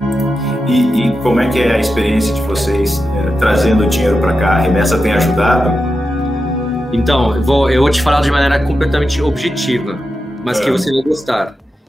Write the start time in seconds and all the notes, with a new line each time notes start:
Already playing: C#2 C#3 G#3 C#4 E4
0.56 C#2 E3
1.38 B3 F#4
2.29 F#5
6.97 C#2 C#3 C#4
7.10 G#3
7.21 D#4
7.33 E4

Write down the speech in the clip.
E, e, como é que é a experiência de vocês é, trazendo dinheiro para cá? A remessa tem ajudado? Então, eu vou, eu vou te falar de maneira completamente objetiva, mas é. que você vai gostar.